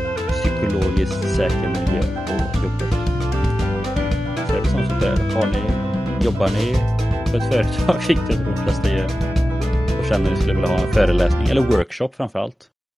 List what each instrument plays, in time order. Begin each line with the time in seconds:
Already playing: upright bass F2, nylon-string guitar C3 C4 E4 A4, alto saxophone C5
0.04 cavaquinho A4 C5 F5
0.16 nylon-string guitar C4 E4 A4, cavaquinho E4 A4 C5 F5, alto saxophone A4, cross-stick, ride
0.28 cavaquinho A4 C5 F5, alto saxophone C5, kick, ride
0.44 upright bass E2, nylon-string guitar E3 B3 C4 G4, cavaquinho E4 B4 C5 E5, kick, cross-stick, ride
0.69 cavaquinho E4 B4 C5 E5, alto saxophone B4, ride
0.82 nylon-string guitar B3 C4 G4, cavaquinho E4 B4 C5 E5, kick, cross-stick, ride
0.96 upright bass G2, nylon-string guitar E3, kick, ride
1.10 cavaquinho B4 C5 E5, cross-stick
1.22 nylon-string guitar B3 C4 G4, cavaquinho E4 B4 C5 E5, alto saxophone G4, ride
1.32 upright bass B1, kick, ride
1.49 upright bass A1, nylon-string guitar A2 G3 C4 E4, cavaquinho A4 C5 E5 G5, kick, cross-stick, ride
1.64 cavaquinho C5 E5 G5
1.75 alto saxophone C4, cavaquinho A4 C5 E5 G5, cross-stick, ride
1.87 nylon-string guitar G3 C4 E4, alto saxophone D4, cavaquinho A4 C5 E5 G5, kick, ride
2.02 upright bass E2, nylon-string guitar E3, kick, cross-stick, ride
2.16 cavaquinho C5 E5 G5
2.26 nylon-string guitar G3 C4 E4, alto saxophone E4, cavaquinho A4 C5 E5 G5, cross-stick, ride
2.39 cavaquinho C5 E5 G5, kick, ride
2.54 upright bass A1, nylon-string guitar A2 F3 C4 D4, cavaquinho D4 A4 D5 F5, kick, cross-stick, ride
2.79 cavaquinho D4 A4 D5 F5, alto saxophone G4, ride
2.91 nylon-string guitar F3 C4 D4, cavaquinho D4 A4 D5 F5, alto saxophone F4, kick, cross-stick, ride
3.06 upright bass C2, nylon-string guitar A2, kick, ride
3.20 cavaquinho A4 D5 F5, cross-stick
3.32 nylon-string guitar F3 C4 D4, cavaquinho D4 A4 D5 F5, alto saxophone G4, ride
3.42 upright bass A1, kick, ride
3.59 upright bass G1, nylon-string guitar G2 F3 B3 D4, cavaquinho D4 G4 B4 F5, kick, cross-stick, ride
3.74 cavaquinho G4 B4 F5
3.84 alto saxophone C4, cavaquinho D4 G4 B4 F5, cross-stick, ride
3.96 nylon-string guitar F3 B3 D4, alto saxophone D4, cavaquinho D4 G4 B4 F5, kick, ride
4.11 upright bass B1, nylon-string guitar D3, kick, cross-stick, ride
4.25 cavaquinho G4 B4 F5
4.36 nylon-string guitar F3 B3 D4, cavaquinho D4 G4 B4 F5, alto saxophone E4, cross-stick, ride
4.49 cavaquinho G4 B4 F5, alto saxophone A4, kick, ride
4.64 upright bass C2, nylon-string guitar C3 G3 B3 E4, cavaquinho E4 B4 C5 E5, kick, cross-stick, ride
4.78 alto saxophone G4
4.89 cavaquinho E4 B4 C5 E5, alto saxophone F4, ride
5.01 nylon-string guitar G3 B3 E4, cavaquinho E4 B4 C5 E5, kick, cross-stick, ride
5.16 upright bass G2, nylon-string guitar G2, alto saxophone E4, kick, ride
5.30 cavaquinho B4 C5 E5, cross-stick
5.41 nylon-string guitar G3 B3 E4, alto saxophone D4, cavaquinho E4 B4 C5 E5, ride
5.51 upright bass G2, alto saxophone C4, kick, ride
5.68 upright bass G2, nylon-string guitar C3 G3 E4, cavaquinho E4 B4 C5 E5, kick, high tom
5.83 cavaquinho B4 C5 E5
5.94 upright bass C2, cavaquinho E4 B4 C5 E5, mid tom
6.06 nylon-string guitar G3 B3 E4, cavaquinho E4 B4 C5 E5, mid tom
6.21 upright bass B1, nylon-string guitar G2, kick, snare
6.35 cavaquinho B4 C5 E5
6.46 upright bass A1, nylon-string guitar G3 B3 E4, cavaquinho E4 B4 C5 E5, snare
6.58 cavaquinho B4 C5 E5, snare
6.73 upright bass A1, nylon-string guitar A3 C4 G4 B4, cavaquinho A4 C5 E5 G5, kick, cross-stick, closed hi-hat
6.88 closed hi-hat
6.99 alto saxophone E4, cavaquinho A4 C5 E5 G5, cross-stick, closed hi-hat
7.09 upright bass E2, nylon-string guitar C4 G4 B4, cavaquinho A4 C5 E5 G5, kick
7.26 upright bass A1, nylon-string guitar E3, kick, cross-stick, closed hi-hat
7.39 nylon-string guitar C4 G4 B4, cavaquinho C5 E5 G5, closed hi-hat
7.51 alto saxophone D#4, cavaquinho A4 C5 E5 G5, cross-stick, closed hi-hat
7.63 kick, closed hi-hat
7.78 upright bass B1, nylon-string guitar B2 F#3 A3 D#4, cavaquinho D#4 A4 B4 D#5, kick, cross-stick, closed hi-hat
7.92 cavaquinho A4 B4 D#5, closed hi-hat
8.03 cavaquinho D#4 A4 B4 D#5, cross-stick, closed hi-hat
8.14 upright bass F#2, nylon-string guitar F#3 A3 D#4, cavaquinho D#4 A4 B4 D#5, kick, closed hi-hat
8.31 upright bass B1, nylon-string guitar F#2, alto saxophone C#4, kick, cross-stick, closed hi-hat
8.44 nylon-string guitar F#3 A3 D#4, cavaquinho A4 B4 D#5
8.56 cavaquinho D#4 A4 B4 D#5, closed hi-hat
8.67 upright bass B1, nylon-string guitar E3 G#3 D4, cavaquinho A4 B4 D#5, kick, cross-stick
8.83 upright bass B1, nylon-string guitar B2, cavaquinho D4 G#4 B4 E5, alto saxophone D4, kick, cross-stick, closed hi-hat
8.98 closed hi-hat
9.08 cavaquinho D4 G#4 B4 E5, alto saxophone E4, cross-stick, closed hi-hat
9.19 upright bass B1, nylon-string guitar E3 G#3 D4, cavaquinho D4 G#4 B4 E5, kick, closed hi-hat
9.36 upright bass B1, nylon-string guitar B2, kick, cross-stick, closed hi-hat
9.50 cavaquinho G#4 B4 E5
9.61 nylon-string guitar E3 G#3 D4, cavaquinho D4 G#4 B4 E5, alto saxophone A4, cross-stick, closed hi-hat
9.73 kick
9.88 upright bass C2, nylon-string guitar C3 G3 B3 E4, cavaquinho E4 B4 C5 E5, kick, cross-stick, closed hi-hat
10.02 cavaquinho B4 C5 E5
10.13 cavaquinho E4 B4 C5 E5, alto saxophone G4, cross-stick, closed hi-hat
10.23 upright bass G2, nylon-string guitar G3 B3 E4, cavaquinho E4 B4 C5 E5, kick, closed hi-hat
10.40 upright bass C2, nylon-string guitar G2, kick, cross-stick, closed hi-hat
10.55 cavaquinho B4 C5 E5
10.65 nylon-string guitar G3 B3 E4, cavaquinho E4 B4 C5 E5, closed hi-hat
10.76 upright bass D2, cavaquinho C5 E5, kick, cross-stick, closed hi-hat
10.80 cavaquinho B4
10.93 upright bass G1, nylon-string guitar G2 F3 C4 D4, cavaquinho D4 G4 C5 F5, alto saxophone F4, kick, cross-stick, closed hi-hat
11.07 closed hi-hat
11.18 cavaquinho D4 G4 C5 F5, cross-stick, closed hi-hat
11.29 upright bass D2, nylon-string guitar F3 C4 D4, cavaquinho D4 G4 C5 F5, kick
11.46 upright bass C#2, alto saxophone G4, kick, cross-stick, closed hi-hat
11.59 cavaquinho G4 C5 F5, closed hi-hat
11.70 nylon-string guitar F3 C4 D4, cavaquinho D4 G4 C5 F5, alto saxophone A4, cross-stick, closed hi-hat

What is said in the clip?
psykologiskt säker miljö på jobbet. Eh, så det är väl samma sak där. Har ni, jobbar ni på ett företag, vilket jag tror de flesta gör, och känner att ni skulle vilja ha en föreläsning eller workshop framförallt